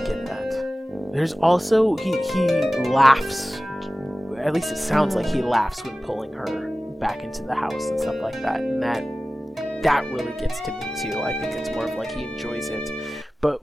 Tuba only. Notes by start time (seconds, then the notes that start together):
Already playing: G1
0.89 G1
1.20 G1
2.13 G1
3.37 G1
3.68 G1
4.60 D2
5.85 D2
7.09 D2
8.32 D2
9.56 D2
10.80 D2
12.04 D2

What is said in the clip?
get that. There's also he he laughs. At least it sounds like he laughs when pulling her back into the house and stuff like that, and that that really gets to me too. I think it's more of like he enjoys it. But